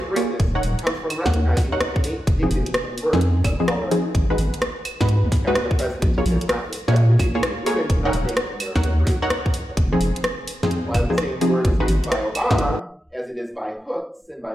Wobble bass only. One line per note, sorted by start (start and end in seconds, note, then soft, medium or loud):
0.40 0.60 D#1 loud
0.63 0.75 D#1 medium
1.26 1.54 D#2 medium
2.27 2.47 F1 loud
2.51 2.63 F1 medium
3.13 3.42 F2 medium
3.44 3.56 F1 medium
4.15 4.35 G#1 loud
4.38 4.50 G#1 medium
5.01 5.23 G#2 loud
5.24 5.30 D#2 loud
6.02 6.22 A#1 loud
6.26 6.38 A#1 medium
6.88 7.17 A#2 loud
7.19 7.31 A#1 medium
7.90 8.10 D#1 loud
8.13 8.25 D#1 medium
8.75 9.04 D#2 medium
9.77 9.97 F1 loud
10.00 10.13 F1 medium
10.63 10.92 F2 medium
10.94 11.06 F1 medium
11.65 11.85 G#1 loud
11.88 12.00 G#1 medium
12.51 12.58 G#2 loud
12.58 12.70 F#1 medium